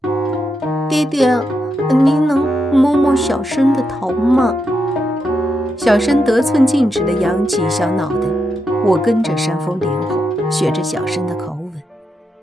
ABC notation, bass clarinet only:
X:1
M:5/4
L:1/8
Q:1/4=105
K:D#m
V:1 name="Bass clarinet" clef=bass
G,,2 D,2 G,,2 D,2 E,,2 | D,,2 A,,2 D,,2 A,,2 D,,2 | C,,2 G,,2 C,,2 G,,2 C,,2 | G,,2 D,2 G,,2 D,2 G,,2 |]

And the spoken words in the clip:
爹爹，您能摸摸小申的头吗？小申得寸进尺的扬起小脑袋，我跟着煽风点火，学着小申的口吻